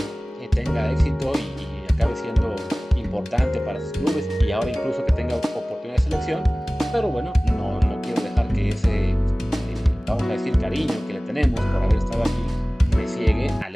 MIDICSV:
0, 0, Header, 1, 5, 480
1, 0, Start_track
1, 0, Tempo, 681818
1, 463, Time_signature, 4, 2, 24, 8
1, 9590, End_track
2, 0, Start_track
2, 0, Title_t, "Vibraphone"
2, 0, Program_c, 0, 11
2, 2398, Note_on_c, 0, 72, 102
2, 2532, Note_off_c, 0, 72, 0
2, 2551, Note_on_c, 0, 70, 66
2, 2625, Note_off_c, 0, 70, 0
2, 2644, Note_on_c, 0, 68, 81
2, 2880, Note_off_c, 0, 68, 0
2, 2884, Note_on_c, 0, 70, 87
2, 3021, Note_off_c, 0, 70, 0
2, 3029, Note_on_c, 0, 70, 88
2, 3104, Note_off_c, 0, 70, 0
2, 3115, Note_on_c, 0, 68, 82
2, 3266, Note_off_c, 0, 68, 0
2, 3269, Note_on_c, 0, 75, 100
2, 3351, Note_on_c, 0, 73, 111
2, 3352, Note_off_c, 0, 75, 0
2, 3570, Note_off_c, 0, 73, 0
2, 3597, Note_on_c, 0, 75, 84
2, 4041, Note_off_c, 0, 75, 0
2, 4313, Note_on_c, 0, 78, 119
2, 4759, Note_off_c, 0, 78, 0
2, 4791, Note_on_c, 0, 78, 101
2, 5959, Note_off_c, 0, 78, 0
2, 9590, End_track
3, 0, Start_track
3, 0, Title_t, "Grand piano"
3, 0, Program_c, 1, 0
3, 0, Note_on_c, 1, 56, 79
3, 0, Note_on_c, 1, 61, 68
3, 0, Note_on_c, 1, 66, 73
3, 0, Note_on_c, 1, 70, 90
3, 388, Note_off_c, 1, 56, 0
3, 391, Note_off_c, 1, 61, 0
3, 394, Note_off_c, 1, 66, 0
3, 398, Note_off_c, 1, 70, 0
3, 452, Note_on_c, 1, 56, 90
3, 461, Note_on_c, 1, 61, 86
3, 467, Note_on_c, 1, 66, 80
3, 472, Note_on_c, 1, 70, 100
3, 1321, Note_off_c, 1, 56, 0
3, 1325, Note_off_c, 1, 61, 0
3, 1328, Note_off_c, 1, 66, 0
3, 1331, Note_off_c, 1, 70, 0
3, 1414, Note_on_c, 1, 56, 95
3, 1421, Note_on_c, 1, 61, 93
3, 1428, Note_on_c, 1, 66, 82
3, 1437, Note_on_c, 1, 70, 102
3, 1635, Note_off_c, 1, 56, 0
3, 1638, Note_off_c, 1, 61, 0
3, 1642, Note_off_c, 1, 66, 0
3, 1646, Note_off_c, 1, 70, 0
3, 1658, Note_on_c, 1, 56, 78
3, 1663, Note_on_c, 1, 61, 76
3, 1673, Note_on_c, 1, 65, 55
3, 1677, Note_on_c, 1, 70, 91
3, 1716, Note_on_c, 1, 66, 69
3, 1726, Note_off_c, 1, 65, 0
3, 2310, Note_off_c, 1, 56, 0
3, 2313, Note_off_c, 1, 61, 0
3, 2320, Note_off_c, 1, 70, 0
3, 2340, Note_off_c, 1, 66, 0
3, 2376, Note_on_c, 1, 56, 78
3, 2382, Note_on_c, 1, 61, 61
3, 2388, Note_on_c, 1, 66, 67
3, 2395, Note_on_c, 1, 70, 81
3, 3242, Note_off_c, 1, 56, 0
3, 3246, Note_off_c, 1, 61, 0
3, 3248, Note_off_c, 1, 66, 0
3, 3252, Note_off_c, 1, 70, 0
3, 3333, Note_on_c, 1, 56, 79
3, 3340, Note_on_c, 1, 61, 77
3, 3346, Note_on_c, 1, 66, 75
3, 3353, Note_on_c, 1, 70, 83
3, 3554, Note_off_c, 1, 56, 0
3, 3558, Note_off_c, 1, 61, 0
3, 3561, Note_off_c, 1, 66, 0
3, 3565, Note_off_c, 1, 70, 0
3, 3577, Note_on_c, 1, 56, 74
3, 3583, Note_on_c, 1, 61, 60
3, 3588, Note_on_c, 1, 66, 68
3, 3597, Note_on_c, 1, 70, 76
3, 4230, Note_off_c, 1, 56, 0
3, 4233, Note_off_c, 1, 61, 0
3, 4236, Note_off_c, 1, 66, 0
3, 4240, Note_off_c, 1, 70, 0
3, 4289, Note_on_c, 1, 56, 76
3, 4297, Note_on_c, 1, 61, 68
3, 4303, Note_on_c, 1, 66, 65
3, 4311, Note_on_c, 1, 70, 80
3, 5159, Note_off_c, 1, 56, 0
3, 5163, Note_off_c, 1, 61, 0
3, 5166, Note_off_c, 1, 66, 0
3, 5170, Note_off_c, 1, 70, 0
3, 5257, Note_on_c, 1, 54, 76
3, 5260, Note_on_c, 1, 59, 76
3, 5268, Note_on_c, 1, 64, 75
3, 5276, Note_on_c, 1, 69, 89
3, 5476, Note_off_c, 1, 54, 0
3, 5478, Note_off_c, 1, 59, 0
3, 5482, Note_off_c, 1, 64, 0
3, 5486, Note_off_c, 1, 69, 0
3, 5494, Note_on_c, 1, 54, 84
3, 5500, Note_on_c, 1, 59, 77
3, 5508, Note_on_c, 1, 64, 74
3, 5515, Note_on_c, 1, 68, 70
3, 5559, Note_on_c, 1, 69, 88
3, 5567, Note_off_c, 1, 68, 0
3, 6148, Note_off_c, 1, 54, 0
3, 6152, Note_off_c, 1, 59, 0
3, 6155, Note_off_c, 1, 64, 0
3, 6181, Note_off_c, 1, 69, 0
3, 6217, Note_on_c, 1, 54, 86
3, 6223, Note_on_c, 1, 59, 83
3, 6229, Note_on_c, 1, 64, 87
3, 6235, Note_on_c, 1, 68, 84
3, 6283, Note_on_c, 1, 69, 102
3, 6287, Note_off_c, 1, 68, 0
3, 7083, Note_off_c, 1, 54, 0
3, 7086, Note_off_c, 1, 59, 0
3, 7089, Note_off_c, 1, 64, 0
3, 7116, Note_off_c, 1, 69, 0
3, 7172, Note_on_c, 1, 54, 97
3, 7179, Note_on_c, 1, 59, 94
3, 7184, Note_on_c, 1, 64, 88
3, 7190, Note_on_c, 1, 66, 106
3, 7394, Note_off_c, 1, 54, 0
3, 7397, Note_off_c, 1, 59, 0
3, 7400, Note_off_c, 1, 64, 0
3, 7403, Note_off_c, 1, 66, 0
3, 7408, Note_on_c, 1, 54, 78
3, 7415, Note_on_c, 1, 59, 71
3, 7422, Note_on_c, 1, 64, 80
3, 7427, Note_on_c, 1, 69, 96
3, 8066, Note_off_c, 1, 54, 0
3, 8069, Note_off_c, 1, 59, 0
3, 8073, Note_off_c, 1, 64, 0
3, 8075, Note_off_c, 1, 69, 0
3, 8129, Note_on_c, 1, 54, 95
3, 8137, Note_on_c, 1, 59, 82
3, 8144, Note_on_c, 1, 64, 84
3, 8148, Note_on_c, 1, 71, 103
3, 8999, Note_off_c, 1, 54, 0
3, 9003, Note_off_c, 1, 59, 0
3, 9007, Note_off_c, 1, 64, 0
3, 9009, Note_off_c, 1, 71, 0
3, 9094, Note_on_c, 1, 54, 101
3, 9102, Note_on_c, 1, 59, 93
3, 9108, Note_on_c, 1, 64, 85
3, 9112, Note_on_c, 1, 69, 105
3, 9315, Note_off_c, 1, 54, 0
3, 9319, Note_off_c, 1, 59, 0
3, 9322, Note_off_c, 1, 64, 0
3, 9324, Note_off_c, 1, 69, 0
3, 9331, Note_on_c, 1, 54, 77
3, 9340, Note_on_c, 1, 59, 72
3, 9342, Note_on_c, 1, 81, 69
3, 9347, Note_on_c, 1, 64, 79
3, 9353, Note_on_c, 1, 68, 91
3, 9484, Note_off_c, 1, 81, 0
3, 9499, Note_on_c, 1, 80, 72
3, 9579, Note_off_c, 1, 80, 0
3, 9590, Note_off_c, 1, 54, 0
3, 9590, Note_off_c, 1, 59, 0
3, 9590, Note_off_c, 1, 64, 0
3, 9590, Note_off_c, 1, 68, 0
3, 9590, End_track
4, 0, Start_track
4, 0, Title_t, "Upright bass"
4, 0, Program_c, 2, 32
4, 367, Note_on_c, 2, 37, 82
4, 442, Note_off_c, 2, 37, 0
4, 463, Note_on_c, 2, 39, 109
4, 786, Note_off_c, 2, 39, 0
4, 854, Note_on_c, 2, 37, 79
4, 1249, Note_off_c, 2, 37, 0
4, 1335, Note_on_c, 2, 39, 90
4, 1407, Note_off_c, 2, 39, 0
4, 1665, Note_on_c, 2, 41, 91
4, 1861, Note_off_c, 2, 41, 0
4, 2142, Note_on_c, 2, 42, 93
4, 2267, Note_off_c, 2, 42, 0
4, 2383, Note_on_c, 2, 39, 93
4, 2705, Note_off_c, 2, 39, 0
4, 2780, Note_on_c, 2, 42, 85
4, 3172, Note_off_c, 2, 42, 0
4, 3253, Note_on_c, 2, 41, 92
4, 3326, Note_off_c, 2, 41, 0
4, 3583, Note_on_c, 2, 39, 92
4, 3780, Note_off_c, 2, 39, 0
4, 4207, Note_on_c, 2, 37, 80
4, 4282, Note_off_c, 2, 37, 0
4, 4306, Note_on_c, 2, 39, 94
4, 4627, Note_off_c, 2, 39, 0
4, 4700, Note_on_c, 2, 37, 81
4, 5092, Note_off_c, 2, 37, 0
4, 5175, Note_on_c, 2, 39, 93
4, 5247, Note_off_c, 2, 39, 0
4, 5264, Note_on_c, 2, 30, 95
4, 5461, Note_off_c, 2, 30, 0
4, 5981, Note_on_c, 2, 32, 92
4, 6107, Note_off_c, 2, 32, 0
4, 6223, Note_on_c, 2, 30, 100
4, 6545, Note_off_c, 2, 30, 0
4, 6615, Note_on_c, 2, 33, 82
4, 7010, Note_off_c, 2, 33, 0
4, 7096, Note_on_c, 2, 32, 91
4, 7167, Note_off_c, 2, 32, 0
4, 7422, Note_on_c, 2, 30, 84
4, 7619, Note_off_c, 2, 30, 0
4, 8046, Note_on_c, 2, 28, 96
4, 8122, Note_off_c, 2, 28, 0
4, 8137, Note_on_c, 2, 30, 97
4, 8462, Note_off_c, 2, 30, 0
4, 8532, Note_on_c, 2, 28, 74
4, 8928, Note_off_c, 2, 28, 0
4, 9015, Note_on_c, 2, 30, 98
4, 9087, Note_off_c, 2, 30, 0
4, 9344, Note_on_c, 2, 32, 83
4, 9541, Note_off_c, 2, 32, 0
4, 9590, End_track
5, 0, Start_track
5, 0, Title_t, "Drums"
5, 369, Note_on_c, 9, 36, 92
5, 371, Note_on_c, 9, 51, 59
5, 439, Note_off_c, 9, 36, 0
5, 442, Note_off_c, 9, 51, 0
5, 461, Note_on_c, 9, 51, 69
5, 532, Note_off_c, 9, 51, 0
5, 703, Note_on_c, 9, 36, 86
5, 774, Note_off_c, 9, 36, 0
5, 856, Note_on_c, 9, 51, 75
5, 927, Note_off_c, 9, 51, 0
5, 943, Note_on_c, 9, 44, 52
5, 943, Note_on_c, 9, 51, 77
5, 947, Note_on_c, 9, 38, 104
5, 1013, Note_off_c, 9, 44, 0
5, 1013, Note_off_c, 9, 51, 0
5, 1018, Note_off_c, 9, 38, 0
5, 1101, Note_on_c, 9, 38, 34
5, 1172, Note_off_c, 9, 38, 0
5, 1329, Note_on_c, 9, 51, 61
5, 1335, Note_on_c, 9, 36, 82
5, 1399, Note_off_c, 9, 51, 0
5, 1405, Note_off_c, 9, 36, 0
5, 1415, Note_on_c, 9, 51, 55
5, 1421, Note_on_c, 9, 36, 85
5, 1486, Note_off_c, 9, 51, 0
5, 1491, Note_off_c, 9, 36, 0
5, 1663, Note_on_c, 9, 36, 87
5, 1734, Note_off_c, 9, 36, 0
5, 1812, Note_on_c, 9, 51, 53
5, 1821, Note_on_c, 9, 38, 40
5, 1882, Note_off_c, 9, 51, 0
5, 1891, Note_off_c, 9, 38, 0
5, 1901, Note_on_c, 9, 44, 55
5, 1901, Note_on_c, 9, 51, 78
5, 1912, Note_on_c, 9, 38, 121
5, 1971, Note_off_c, 9, 44, 0
5, 1971, Note_off_c, 9, 51, 0
5, 1982, Note_off_c, 9, 38, 0
5, 2051, Note_on_c, 9, 36, 92
5, 2121, Note_off_c, 9, 36, 0
5, 2293, Note_on_c, 9, 51, 58
5, 2363, Note_off_c, 9, 51, 0
5, 2380, Note_on_c, 9, 51, 69
5, 2382, Note_on_c, 9, 36, 107
5, 2451, Note_off_c, 9, 51, 0
5, 2452, Note_off_c, 9, 36, 0
5, 2774, Note_on_c, 9, 51, 70
5, 2844, Note_off_c, 9, 51, 0
5, 2863, Note_on_c, 9, 44, 54
5, 2863, Note_on_c, 9, 51, 71
5, 2868, Note_on_c, 9, 38, 102
5, 2933, Note_off_c, 9, 44, 0
5, 2933, Note_off_c, 9, 51, 0
5, 2938, Note_off_c, 9, 38, 0
5, 3021, Note_on_c, 9, 38, 35
5, 3091, Note_off_c, 9, 38, 0
5, 3101, Note_on_c, 9, 36, 89
5, 3172, Note_off_c, 9, 36, 0
5, 3249, Note_on_c, 9, 51, 60
5, 3320, Note_off_c, 9, 51, 0
5, 3335, Note_on_c, 9, 51, 54
5, 3405, Note_off_c, 9, 51, 0
5, 3582, Note_on_c, 9, 36, 93
5, 3653, Note_off_c, 9, 36, 0
5, 3730, Note_on_c, 9, 51, 57
5, 3739, Note_on_c, 9, 38, 35
5, 3801, Note_off_c, 9, 51, 0
5, 3810, Note_off_c, 9, 38, 0
5, 3820, Note_on_c, 9, 44, 54
5, 3820, Note_on_c, 9, 51, 80
5, 3831, Note_on_c, 9, 38, 119
5, 3890, Note_off_c, 9, 44, 0
5, 3890, Note_off_c, 9, 51, 0
5, 3901, Note_off_c, 9, 38, 0
5, 4208, Note_on_c, 9, 36, 97
5, 4210, Note_on_c, 9, 51, 59
5, 4278, Note_off_c, 9, 36, 0
5, 4281, Note_off_c, 9, 51, 0
5, 4301, Note_on_c, 9, 51, 72
5, 4372, Note_off_c, 9, 51, 0
5, 4543, Note_on_c, 9, 36, 86
5, 4614, Note_off_c, 9, 36, 0
5, 4698, Note_on_c, 9, 51, 68
5, 4769, Note_off_c, 9, 51, 0
5, 4785, Note_on_c, 9, 44, 54
5, 4785, Note_on_c, 9, 51, 73
5, 4790, Note_on_c, 9, 38, 102
5, 4856, Note_off_c, 9, 44, 0
5, 4856, Note_off_c, 9, 51, 0
5, 4860, Note_off_c, 9, 38, 0
5, 5173, Note_on_c, 9, 51, 61
5, 5176, Note_on_c, 9, 36, 83
5, 5243, Note_off_c, 9, 51, 0
5, 5246, Note_off_c, 9, 36, 0
5, 5261, Note_on_c, 9, 51, 59
5, 5263, Note_on_c, 9, 36, 84
5, 5331, Note_off_c, 9, 51, 0
5, 5333, Note_off_c, 9, 36, 0
5, 5505, Note_on_c, 9, 36, 96
5, 5575, Note_off_c, 9, 36, 0
5, 5656, Note_on_c, 9, 51, 55
5, 5665, Note_on_c, 9, 38, 38
5, 5726, Note_off_c, 9, 51, 0
5, 5735, Note_off_c, 9, 38, 0
5, 5744, Note_on_c, 9, 44, 54
5, 5744, Note_on_c, 9, 51, 77
5, 5755, Note_on_c, 9, 38, 113
5, 5815, Note_off_c, 9, 44, 0
5, 5815, Note_off_c, 9, 51, 0
5, 5825, Note_off_c, 9, 38, 0
5, 5891, Note_on_c, 9, 36, 86
5, 5962, Note_off_c, 9, 36, 0
5, 6133, Note_on_c, 9, 51, 67
5, 6204, Note_off_c, 9, 51, 0
5, 6223, Note_on_c, 9, 36, 108
5, 6223, Note_on_c, 9, 51, 67
5, 6293, Note_off_c, 9, 36, 0
5, 6294, Note_off_c, 9, 51, 0
5, 6616, Note_on_c, 9, 51, 71
5, 6686, Note_off_c, 9, 51, 0
5, 6703, Note_on_c, 9, 44, 53
5, 6703, Note_on_c, 9, 51, 71
5, 6708, Note_on_c, 9, 38, 100
5, 6773, Note_off_c, 9, 44, 0
5, 6773, Note_off_c, 9, 51, 0
5, 6778, Note_off_c, 9, 38, 0
5, 6862, Note_on_c, 9, 38, 32
5, 6932, Note_off_c, 9, 38, 0
5, 6940, Note_on_c, 9, 36, 95
5, 7010, Note_off_c, 9, 36, 0
5, 7089, Note_on_c, 9, 51, 64
5, 7159, Note_off_c, 9, 51, 0
5, 7174, Note_on_c, 9, 51, 52
5, 7245, Note_off_c, 9, 51, 0
5, 7421, Note_on_c, 9, 36, 90
5, 7491, Note_off_c, 9, 36, 0
5, 7572, Note_on_c, 9, 51, 57
5, 7581, Note_on_c, 9, 38, 38
5, 7643, Note_off_c, 9, 51, 0
5, 7652, Note_off_c, 9, 38, 0
5, 7660, Note_on_c, 9, 44, 52
5, 7660, Note_on_c, 9, 51, 76
5, 7671, Note_on_c, 9, 38, 107
5, 7731, Note_off_c, 9, 44, 0
5, 7731, Note_off_c, 9, 51, 0
5, 7741, Note_off_c, 9, 38, 0
5, 8048, Note_on_c, 9, 36, 98
5, 8051, Note_on_c, 9, 51, 59
5, 8118, Note_off_c, 9, 36, 0
5, 8121, Note_off_c, 9, 51, 0
5, 8142, Note_on_c, 9, 51, 68
5, 8213, Note_off_c, 9, 51, 0
5, 8382, Note_on_c, 9, 36, 91
5, 8453, Note_off_c, 9, 36, 0
5, 8535, Note_on_c, 9, 51, 72
5, 8605, Note_off_c, 9, 51, 0
5, 8623, Note_on_c, 9, 44, 55
5, 8623, Note_on_c, 9, 51, 75
5, 8628, Note_on_c, 9, 38, 110
5, 8693, Note_off_c, 9, 44, 0
5, 8693, Note_off_c, 9, 51, 0
5, 8698, Note_off_c, 9, 38, 0
5, 8781, Note_on_c, 9, 38, 37
5, 8851, Note_off_c, 9, 38, 0
5, 9010, Note_on_c, 9, 51, 60
5, 9014, Note_on_c, 9, 36, 80
5, 9081, Note_off_c, 9, 51, 0
5, 9084, Note_off_c, 9, 36, 0
5, 9097, Note_on_c, 9, 51, 62
5, 9100, Note_on_c, 9, 36, 85
5, 9167, Note_off_c, 9, 51, 0
5, 9171, Note_off_c, 9, 36, 0
5, 9343, Note_on_c, 9, 36, 94
5, 9414, Note_off_c, 9, 36, 0
5, 9493, Note_on_c, 9, 51, 54
5, 9502, Note_on_c, 9, 38, 35
5, 9564, Note_off_c, 9, 51, 0
5, 9572, Note_off_c, 9, 38, 0
5, 9590, End_track
0, 0, End_of_file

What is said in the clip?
eh, tenga éxito y, acabe siendo importante para sus clubes y ahora incluso que tenga oportunidad de selección. Pero bueno, no, no quiero dejar que ese, eh, vamos a decir, cariño que le tenemos por haber estado aquí, me ciegue al